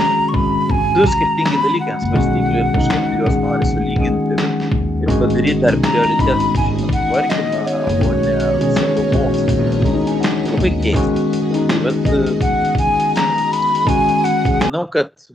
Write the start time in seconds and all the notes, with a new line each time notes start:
Already playing: D#3 G#3 C#4 F#4 A#5
0.19 muted upright bass stroke
0.29 D#3 C#6
0.33 G#1 G#3 C#4 F#4 B5, kick
0.70 G#1 G#5, kick
1.04 A#5, kick
1.44 B5, finger snap, snare
1.80 F#5
2.02 F#1
2.12 B1 D#3 G#3 C#4, kick
2.17 F#4
2.73 B1 D#3 G#3 C#4, kick
2.77 D#4
2.90 finger snap, snare
3.12 muted upright bass stroke
3.24 A#1 D#3 G#3 C#4, kick
3.28 G#4
3.62 A#1, kick
3.96 D#3 G#3 C#4, kick
4.02 G#4
4.38 finger snap, snare
4.60 snare
4.71 D#2, kick
5.06 G#1 D#3 G#3 B3 C#4 F#4 G#4 D#5, kick
5.10 F#4, closed hi-hat
5.30 closed hi-hat
5.47 closed hi-hat
5.65 B1 D#3 G#3 C#4, closed hi-hat
5.69 D#4
5.83 A#5, finger snap, snare, closed hi-hat
6.04 muted upright bass stroke, closed hi-hat
6.16 G#1 D#3 G#3 C#4 B5, kick, closed hi-hat
6.21 D#4
6.40 closed hi-hat
6.55 G#1 G#5, kick, closed hi-hat
6.79 closed hi-hat
6.89 kick, closed hi-hat
6.93 F#5
7.14 closed hi-hat
7.30 D#5, finger snap, snare, closed hi-hat
7.52 closed hi-hat
7.66 C#5, closed hi-hat
7.87 F#1, closed hi-hat
8.00 B1 D#3 G#3 C#4 D#4 A#4 C#5, kick, closed hi-hat
8.04 F#4
8.23 closed hi-hat
8.40 closed hi-hat
8.59 B1 D#3 G#3 C#4, closed hi-hat
8.63 G#4
8.76 finger snap, snare, closed hi-hat
8.97 muted upright bass stroke, closed hi-hat
9.11 A#1 D#3 G#3 C#4, kick, closed hi-hat
9.15 F#4
9.34 closed hi-hat
9.48 A#1, kick, closed hi-hat
9.72 closed hi-hat
9.82 D#3 G#3 C#4 A#5, kick, closed hi-hat
9.87 D4
9.94 D#4
10.07 G#5, closed hi-hat
10.20 F#5, closed hi-hat
10.24 finger snap, snare
10.45 snare, closed hi-hat
10.57 D#2 D#5, kick, closed hi-hat
10.82 closed hi-hat
10.92 D#3 G#3 C#4 F#4 G#4 D#5, kick, closed hi-hat
10.97 F#4
11.16 closed hi-hat
11.33 closed hi-hat
11.51 D#3 G#3 C#4, closed hi-hat
11.55 D#4
11.69 finger snap, snare, closed hi-hat
11.90 closed hi-hat
12.04 D#3 G#3 C#4 D#5, kick, closed hi-hat
12.08 G#4
12.26 closed hi-hat
12.41 F#5, kick, closed hi-hat
12.65 closed hi-hat
12.75 G#5, kick, closed hi-hat
13.00 closed hi-hat
13.15 A#5, finger snap, snare, closed hi-hat
13.38 closed hi-hat
13.52 B5, closed hi-hat
13.75 closed hi-hat
13.85 D#3 G#3 C#4 G#5, kick, closed hi-hat
13.89 F#4
14.09 closed hi-hat
14.24 F#5, closed hi-hat
14.43 D#3 G#3 C#4, kick, closed hi-hat
14.48 G#4
14.61 G#5, finger snap, snare, closed hi-hat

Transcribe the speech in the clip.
du skirtingi dalykai ant svarstyklių ir kažkaip tu juos nori sulyginti ir, ir padaryti dar prioritetų mašinos tvarkymą, o ne savo mokslą. Tai labai keista. Tai vat, manau, kad